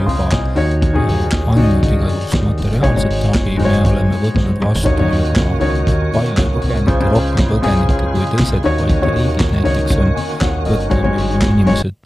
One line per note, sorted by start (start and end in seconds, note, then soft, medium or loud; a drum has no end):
0.00 0.59 C#3 medium
0.00 0.58 C#4 medium
0.00 0.59 F4 medium
0.00 0.58 A#4 medium
0.00 0.24 C5 medium
0.00 0.32 D#5 medium
0.07 0.28 C#2 medium
0.07 0.30 F5 medium
0.07 0.30 C6 medium
0.07 open hi-hat medium
0.07 high conga medium
0.20 closed hi-hat soft
0.32 0.58 C2 loud
0.32 0.80 D#5 medium
0.32 0.80 G#5 medium
0.32 kick loud
0.32 snare loud
0.32 clap medium
0.32 closed hi-hat medium
0.32 high conga medium
0.46 muted conga soft
0.55 0.99 D#2 loud
0.55 0.87 D#3 medium
0.55 0.87 D#4 medium
0.55 0.87 F#4 medium
0.55 0.88 C#5 medium
0.55 open hi-hat medium
0.55 low conga medium
0.71 closed hi-hat soft
0.82 kick loud
0.82 closed hi-hat medium
0.82 muted conga soft
0.82 low conga medium
0.93 1.34 D#3 medium
0.93 1.34 D#4 medium
0.93 1.34 F#4 medium
0.93 1.35 G#4 medium
0.93 muted conga soft
0.93 high conga medium
1.09 1.29 D#2 medium
1.09 open hi-hat medium
1.21 closed hi-hat soft
1.32 1.54 D#2 medium
1.32 kick loud
1.32 snare loud
1.32 clap medium
1.32 closed hi-hat medium
1.32 muted conga soft
1.47 muted conga soft
1.56 1.79 C#2 loud
1.56 2.21 D#3 medium
1.56 2.22 D#4 medium
1.56 2.22 F#4 medium
1.56 1.64 D5 medium
1.56 open hi-hat medium
1.56 high conga medium
1.56 low conga medium
1.63 2.25 D#5 medium
1.71 closed hi-hat soft
1.71 high conga medium
1.83 2.04 C#2 loud
1.83 kick loud
1.83 closed hi-hat medium
1.83 muted conga soft
2.08 open hi-hat medium
2.08 high conga medium
2.21 closed hi-hat medium
2.33 2.60 D#2 medium
2.33 kick loud
2.33 snare loud
2.33 clap medium
2.33 closed hi-hat medium
2.33 muted conga soft
2.33 high conga medium
2.57 2.80 G1 medium
2.57 open hi-hat medium
2.57 low conga medium
2.72 closed hi-hat medium
2.81 3.05 G#1 loud
2.81 2.91 G#3 medium
2.81 2.92 D#4 medium
2.81 2.92 F#4 medium
2.81 2.92 C#5 medium
2.81 kick loud
2.81 closed hi-hat medium
2.81 low conga medium
2.95 3.35 G#3 medium
2.95 3.36 D#4 medium
2.95 3.36 F#4 medium
2.95 3.36 C#5 medium
2.95 muted conga soft
2.95 high conga medium
3.09 3.30 G#1 loud
3.09 open hi-hat medium
3.24 closed hi-hat soft
3.34 3.56 F#1 medium
3.34 kick loud
3.34 snare loud
3.34 clap medium
3.34 closed hi-hat medium
3.34 muted conga soft
3.57 3.85 F#1 medium
3.57 4.23 G#3 medium
3.57 4.23 D#4 medium
3.57 4.23 F#4 medium
3.57 3.65 C5 medium
3.57 snare soft
3.57 open hi-hat medium
3.57 high conga medium
3.57 low conga medium
3.65 4.27 C#5 medium
3.72 closed hi-hat soft
3.72 high conga soft
3.85 4.06 G#1 medium
3.85 kick loud
3.85 closed hi-hat medium
4.10 open hi-hat medium
4.10 high conga medium
4.24 closed hi-hat soft
4.35 4.57 G#2 medium
4.35 kick loud
4.35 snare soft
4.35 high conga medium
4.48 muted conga soft
4.60 mid tom medium
4.60 low conga medium
4.75 4.84 G#1 medium
4.75 floor tom medium
4.84 5.07 D#2 loud
4.84 4.93 D#3 medium
4.84 6.86 D#3 medium
4.84 6.86 A#3 soft
4.84 6.86 C#4 medium
4.84 4.94 D#4 medium
4.84 4.94 F#4 medium
4.84 6.86 F#4 medium
4.84 4.94 C#5 medium
4.84 kick loud
4.84 closed hi-hat soft
4.84 muted conga soft
4.84 low conga medium
4.98 5.38 D#3 medium
4.98 5.38 D#4 medium
4.98 5.38 F#4 medium
4.98 5.38 C#5 medium
4.98 muted conga soft
4.98 high conga medium
5.12 5.32 D#2 medium
5.12 open hi-hat medium
5.25 closed hi-hat soft
5.36 5.57 C#2 medium
5.36 kick loud
5.36 snare loud
5.36 clap medium
5.36 closed hi-hat medium
5.36 muted conga soft
5.50 muted conga soft
5.60 5.83 C#2 medium
5.60 6.25 D#3 medium
5.60 6.25 D#4 medium
5.60 6.26 F#4 medium
5.60 6.26 C#5 medium
5.60 open hi-hat medium
5.60 high conga medium
5.60 low conga medium
5.75 closed hi-hat soft
5.75 high conga soft
5.87 6.08 D#2 medium
5.87 kick loud
5.87 closed hi-hat medium
5.87 muted conga soft
6.01 muted conga soft
6.13 open hi-hat medium
6.13 high conga medium
6.26 closed hi-hat medium
6.37 6.59 C#2 loud
6.37 kick loud
6.37 snare medium
6.37 clap medium
6.37 closed hi-hat medium
6.37 muted conga soft
6.37 high conga medium
6.62 6.84 C2 medium
6.62 open hi-hat medium
6.62 low conga medium
6.77 closed hi-hat soft
6.87 7.09 C#2 loud
6.87 6.96 C#3 medium
6.87 8.62 C#3 medium
6.87 8.63 G#3 medium
6.87 6.96 C#4 medium
6.87 8.63 F4 medium
6.87 6.96 F4 medium
6.87 8.63 C5 medium
6.87 6.96 C5 medium
6.87 kick loud
6.87 closed hi-hat medium
6.87 low conga medium
7.00 7.40 C#3 medium
7.00 7.40 C#4 medium
7.00 7.40 F4 medium
7.00 7.41 C5 medium
7.00 muted conga soft
7.00 high conga medium
7.15 7.35 C#2 medium
7.15 open hi-hat medium
7.27 closed hi-hat soft
7.38 7.60 C2 medium
7.38 kick loud
7.38 snare loud
7.38 clap medium
7.38 closed hi-hat medium
7.53 muted conga soft
7.62 7.89 C2 medium
7.62 8.27 C#3 medium
7.62 8.28 C#4 medium
7.62 8.28 F4 medium
7.62 8.28 G#4 loud
7.62 open hi-hat medium
7.62 high conga medium
7.62 low conga medium
7.77 closed hi-hat soft
7.77 high conga medium
7.89 8.10 C#2 medium
7.89 kick loud
7.89 closed hi-hat medium
8.04 muted conga soft
8.15 open hi-hat medium
8.15 high conga medium
8.27 closed hi-hat soft
8.39 8.60 C2 medium
8.39 kick loud
8.39 snare loud
8.39 clap medium
8.39 closed hi-hat medium
8.39 high conga medium
8.54 muted conga soft
8.63 9.07 D#2 loud
8.63 10.89 D#3 medium
8.63 8.95 D#3 medium
8.63 10.89 A#3 medium
8.63 11.83 C#4 medium
8.63 8.95 D#4 medium
8.63 11.83 F#4 medium
8.63 8.95 F#4 medium
8.63 8.96 C#5 loud
8.63 open hi-hat medium
8.63 low conga medium
8.78 closed hi-hat medium
8.89 kick loud
8.89 closed hi-hat medium
8.89 muted conga soft
8.89 low conga medium
9.02 9.42 D#3 medium
9.02 9.42 D#4 medium
9.02 9.42 F#4 medium
9.02 9.42 C#5 medium
9.02 high conga medium
9.16 9.36 D#2 medium
9.16 open hi-hat medium
9.29 closed hi-hat soft
9.40 9.61 D#2 loud
9.40 kick loud
9.40 snare loud
9.40 clap medium
9.40 closed hi-hat medium
9.40 muted conga soft
9.54 muted conga soft
9.63 9.87 C#2 medium
9.63 10.29 D#3 medium
9.63 10.29 D#4 medium
9.63 10.29 F#4 medium
9.63 10.16 C#5 medium
9.63 snare soft
9.63 open hi-hat medium
9.63 high conga medium
9.63 low conga medium
9.79 closed hi-hat soft
9.79 high conga soft
9.90 10.12 C#2 medium
9.90 kick loud
9.90 closed hi-hat medium
9.90 muted conga soft
10.06 muted conga soft
10.16 10.40 D#5 soft
10.16 10.40 G#5 medium
10.16 open hi-hat medium
10.16 high conga medium
10.29 closed hi-hat soft
10.40 10.69 D#2 medium
10.40 10.65 C#5 medium
10.40 10.65 F#5 medium
10.40 kick loud
10.40 snare loud
10.40 clap medium
10.40 closed hi-hat medium
10.40 high conga medium
10.54 muted conga soft
10.65 10.88 G1 medium
10.65 11.14 A#4 medium
10.65 11.14 D#5 medium
10.65 open hi-hat medium
10.65 low conga medium
10.80 closed hi-hat medium
10.90 11.13 G#1 loud
10.90 10.99 G#3 medium
10.90 11.83 G#3 medium
10.90 10.99 D#4 medium
10.90 11.00 F#4 medium
10.90 11.00 C#5 medium
10.90 kick loud
10.90 closed hi-hat soft
10.90 low conga medium
11.03 11.43 G#3 medium
11.03 11.43 D#4 medium
11.03 11.43 F#4 medium
11.03 11.44 C#5 medium
11.03 muted conga soft
11.03 high conga medium
11.18 11.42 G#1 medium
11.18 open hi-hat medium
11.31 closed hi-hat soft
11.42 11.63 F#1 medium
11.42 kick loud
11.42 snare loud
11.42 clap medium
11.42 closed hi-hat medium
11.42 muted conga soft
11.66 11.83 F#1 medium
11.66 11.83 G#3 medium
11.66 11.83 D#4 medium
11.66 11.83 F#4 medium
11.66 11.83 C#5 medium
11.66 snare soft
11.66 open hi-hat medium
11.66 high conga medium
11.66 low conga medium